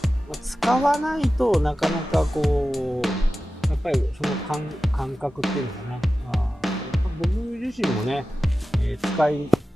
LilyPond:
\new DrumStaff \with { instrumentName = "Drums" } \drummode { \time 4/4 \tempo 4 = 100 <hh bd>8 hh8 <hc hh sn>8 hh8 <hh bd>8 <hh bd>8 <hc hh sn>8 <hho bd>8 | <hh bd>8 hh8 <hh sn>8 hh8 <hh bd>8 <hh bd>8 <hh sn>8 hh8 | bd4 sn4 bd8 bd8 sn8 bd8 | bd4 sn4 bd8 bd8 sn4 | }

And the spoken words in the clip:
ま、使わないとなかなかこう、やっぱりその感覚っていうのかな。あやっぱ僕自身もね、えー、使い、